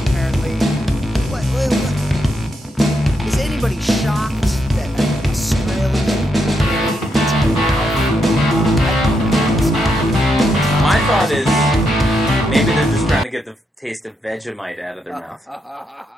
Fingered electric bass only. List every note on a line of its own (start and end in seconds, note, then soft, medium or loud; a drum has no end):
0.06 0.32 C2 medium
0.34 0.47 A1 medium
0.48 0.61 A1 medium
0.61 0.74 D2 medium
0.75 0.88 A1 medium
0.88 1.01 A1 medium
1.02 1.28 A1 medium
1.29 1.41 A1 medium
1.41 1.68 C2 medium
1.69 1.82 A1 medium
1.83 2.22 G1 medium
2.24 2.50 A1 medium
2.51 muted fingered electric bass stroke soft
2.65 muted fingered electric bass stroke soft
2.77 3.04 D2 medium
3.06 3.19 A1 medium
3.19 3.58 A1 medium
3.61 3.74 C2 medium
3.74 3.87 A1 medium
3.88 4.01 A1 medium
4.02 4.14 D2 medium
4.15 4.28 A1 medium
4.29 4.42 A1 medium
4.43 4.68 C2 medium
4.70 4.83 A1 medium
4.84 4.97 A1 medium
4.98 5.10 D2 medium
5.11 5.24 A1 medium
5.25 5.37 A1 medium
5.37 5.63 A1 medium
5.65 5.77 A1 medium
5.78 6.04 C2 medium
6.06 6.18 A1 medium
6.19 6.57 G1 medium
6.60 6.85 A1 medium
6.88 muted fingered electric bass stroke soft
7.02 muted fingered electric bass stroke soft
7.14 7.40 D2 medium
7.42 7.54 A1 medium
7.56 7.94 A1 medium
7.96 8.09 C2 medium
8.11 8.23 A1 medium
8.24 8.36 A1 medium
8.37 8.50 D2 medium
8.52 8.64 A1 medium
8.65 8.77 A1 medium
8.77 9.02 C2 medium
9.04 9.17 A1 medium
9.19 9.31 A1 medium
9.32 9.44 D2 medium
9.46 9.58 A1 medium
9.58 9.71 A1 medium
9.71 9.97 A1 medium
9.99 10.12 A1 medium
10.12 10.37 C2 medium
10.40 10.52 A1 medium
10.53 10.90 G1 medium
10.93 11.18 A1 medium
11.21 muted fingered electric bass stroke soft
11.33 muted fingered electric bass stroke soft
11.47 11.72 D2 medium
11.74 11.87 A1 medium
11.88 12.25 A1 medium
12.28 12.41 C2 medium
12.43 12.55 A1 medium
12.55 12.67 A1 medium
12.68 12.81 D2 medium
12.82 12.95 A1 medium
12.96 13.08 A1 medium
13.09 13.23 G2 medium